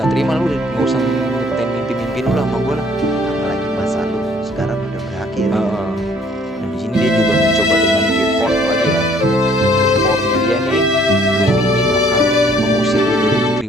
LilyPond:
<<
  \new Staff \with { instrumentName = "Violin section" } { \time 3/4 \key c \major \tempo 4 = 80 e'2. | g'2. | e'2~ e'8. r16 | e''2 d''4 |
c''2 e''4 | d''2 a'4 | }
  \new Staff \with { instrumentName = "Ambient pad" } { \time 3/4 \key c \major << { <c' e''>2. | <a d''>2. | <g e''>2. | <c' e''>2.~ |
<c' e''>2. | <a d''>2. | } \\ { g'2.~ | g'2. | g'2. | a'2. |
g'2.~ | g'2. | } >> }
  \new Staff \with { instrumentName = "Viola" } { \time 3/4 \key c \major c'2. | a2. | g4 a8 g8 c'8 b8 | c''4 b'8 a'8 c''8 b'8 |
a'4 g'8 f'8 g'4 | a'4 b'8 g'4. | }
  \new Staff \with { instrumentName = "Felt piano" } { \time 3/4 \key c \major << { a''2 d''4 | e''2 d''4 | d''4 c''4 r4 | r2. |
r2. | r2. | } \\ { c,4 <c' e' g'>2 | b,,4 <a d' g'>2 | c,4 <g e' g'>2 | a,,8 e,8 <e' a'>8 c'8 <e' a'>8 e,8 |
c,8 g,8 <e' g'>8 c'8 <e' g'>8 g,8 | b,,8 b,8 <d' g'>8 a8 <d' g'>8 b,8 | } >> }
>>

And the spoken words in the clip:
nggak terima lu nggak usah nyeritain mimpi-mimpi lu lah sama gue lah. Apalagi masa lu sekarang udah berakhir ya. Heeh. Nah di sini dia juga mencoba dengan Gear 4 lagi ya. Gear 4-nya dia nih Luffy ini bakal mengusir dia dari negeri